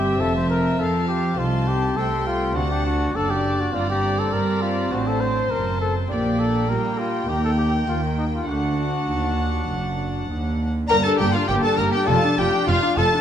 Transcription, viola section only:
Already playing: C4
1.39 C4
1.98 A3
2.56 D4
3.16 D4
3.75 C4
6.10 A#3
6.69 G3
7.28 A#3
7.88 A#3
8.49 D4
10.91 A#3
11.05 D4
11.20 A#3
11.36 D4
11.50 A#3
11.66 D4
11.80 A#3
11.94 D4
12.10 F4
12.24 D4
12.39 F4
12.54 D4
12.69 F4
12.83 D4
12.98 F4
13.13 D4

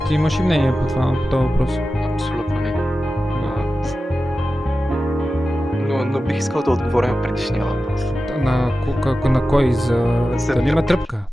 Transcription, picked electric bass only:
0.04 G1
0.31 G1
0.58 F1
1.00 F1
1.40 A#1
1.94 G#1
2.48 G1
2.75 F1
3.17 G#1
3.56 G1
4.10 F1
4.38 F1
4.66 C#2
4.92 D#2
5.34 D#2
5.73 G#2
6.27 G2
6.69 F2
6.81 F1
6.96 G1
7.08 G#1
7.50 A#1
7.89 G1
8.42 G#1
8.69 G1
8.96 G1
9.23 F1
9.66 F1
10.04 A#1
10.58 G#1

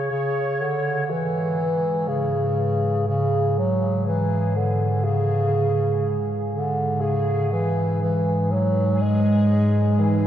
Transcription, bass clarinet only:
0.11 C#3
0.62 D3
1.10 E3
2.08 C#3
3.08 C#3
3.58 F#3
4.06 E3
4.55 D3
5.04 C#3
6.54 D3
7.01 C#3
7.52 E3
8.02 E3
8.52 F#3
9.02 G#3
10.00 E3

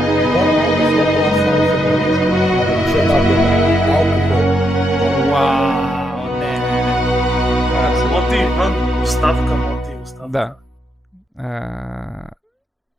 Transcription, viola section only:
Already playing: B3 G#4
0.60 A#3
1.27 G#3 B4
1.96 F#3
2.69 A#3 F#4
3.47 G#4
4.31 A#3 A#4
6.20 D#4 F#4

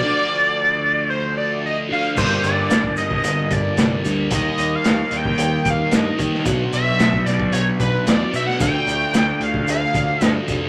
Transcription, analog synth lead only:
Already playing: D5 A6
1.10 C5 G6
1.37 D5 A6
1.66 D#5 A#6
1.92 F5 C7
2.18 C5 G6
2.44 D5 A6
2.98 D#5 A#6
3.52 D5 A6
4.34 D#5 A#6
4.75 F5 C7
5.17 G5 D7
5.70 F5 C7
5.96 D#5 A#6
6.73 E5 B6
7.26 D5 A6
7.53 C#5 G#6
7.80 B4 F#6
8.08 D5 A6
8.36 E5 B6
8.46 F#5 C#7
8.61 G5 D7
9.43 F5 C7
9.70 F5 C7
10.25 D#5 A#6

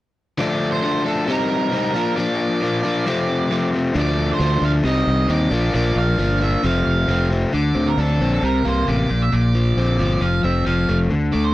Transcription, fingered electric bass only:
3.95 D2
4.40 D2
4.61 D2
4.84 C2
5.07 C2
5.29 D#2
5.51 A#1
5.74 A#1
5.96 A#1
6.19 G1
6.64 F1
6.87 F1
7.08 F1
7.54 D2
7.75 D2
7.98 D2
8.20 A#1
8.43 C2
8.66 C2
8.88 A1
9.11 A#1
9.33 A#1
9.77 A#1
9.99 G1
10.22 F1
10.44 F1
10.67 F1
10.89 F1
11.12 D2
11.35 D2

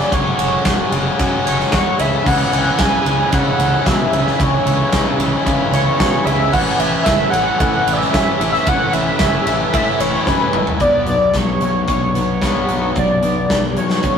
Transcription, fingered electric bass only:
0.13 F#1
0.39 F#1
0.66 E1
0.92 F#1
1.20 F#2
1.46 F#1
1.72 E2
1.99 C#2
2.26 C#2
2.53 C#2
2.80 B1
3.05 C#2
3.33 C#3
3.59 C#2
3.87 B2
4.12 C#2
4.40 C#2
4.66 C#2
4.93 B1
5.18 C#2
5.46 C#3
5.71 C#2
6.00 B2
6.25 C#2
6.54 A1
6.79 A1
7.07 F#1
7.33 A1
7.61 A2
7.87 A1
8.13 F#2
8.39 A1
8.67 A1
8.94 A1
9.20 F#1
9.47 A1
9.73 A2
10.00 A1
10.27 F#2
10.53 A1
10.80 B1
11.06 B1
11.34 B1
11.61 B1
11.88 B1
12.16 B1
12.42 B1
12.69 B1
12.96 B1
13.24 B1
13.50 B1
13.78 B2
14.04 A1

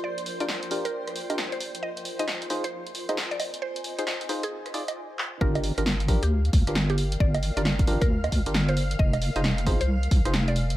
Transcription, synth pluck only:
0.04 D5
0.40 D5
0.85 A#4
1.52 C5
1.83 D#5
2.19 D#5
2.64 C5
3.31 D5
3.62 C5
3.98 C5
4.43 G#4
5.41 A#4
5.78 A#4
6.23 G4
6.90 G4
7.20 D5
7.57 D5
8.01 A#4
8.69 C5
8.99 D#5
9.36 D#5
9.81 C5
10.48 D5

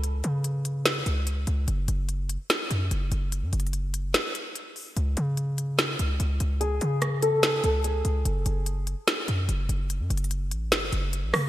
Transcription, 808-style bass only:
Already playing: C#2
0.24 C#3
1.06 C#2
1.47 C#2
1.68 F#1
1.88 F#1
2.70 F#2
2.91 F#1
3.12 F#1
3.43 F#2
3.53 F#1
4.97 C#2
5.17 C#3
5.99 C#2
6.20 C#2
6.40 C#2
6.81 C#3
7.64 C#2
8.05 C#2
8.25 F#1
8.46 F#1
9.28 F#2
9.49 F#1
9.69 F#1
10.00 F#2
10.10 F#1
10.51 A1
10.72 F#1
10.92 F#1
11.23 A1
11.33 C#3

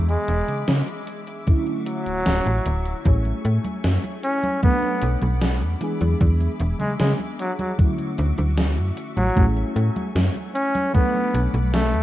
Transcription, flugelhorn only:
0.10 G#3
1.87 F#3
4.24 C#4
4.63 B3
6.80 G#3
7.00 G#3
7.40 F#3
7.60 F#3
9.17 F#3
10.55 C#4
10.94 B3
11.74 A3

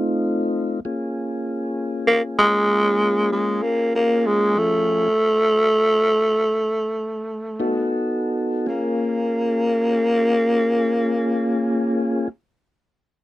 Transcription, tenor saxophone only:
2.07 A#3
2.39 G#3
3.33 G#3
3.63 A#3
3.95 A#3
4.26 G#3
4.59 A3
8.70 A#3

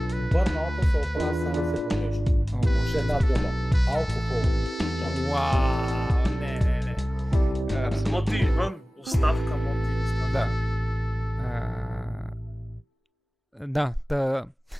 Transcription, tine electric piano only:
Already playing: D4 F4 A4 B4
1.17 D4 F4 G#4 B4
1.53 D4 F4 G#4 D5
2.61 B3 E4 G4 B4
2.68 C4
4.43 C4 E4 G4 B4
5.51 B3 E4 G4 D5
5.58 C4
7.32 C4 E4 G4 D5
8.34 C4
8.39 E4
8.44 G4
8.49 B4
9.07 C4
9.12 E4
9.17 G4
9.22 B4

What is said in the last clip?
бърнаута се оправя само с едно нещо. О, С може. една Господи. дума. Алкохол. Чао. Вау, не, не, не. А, Абсолютно. Моти вън, оставка, моти, оставка. да. А, да, та...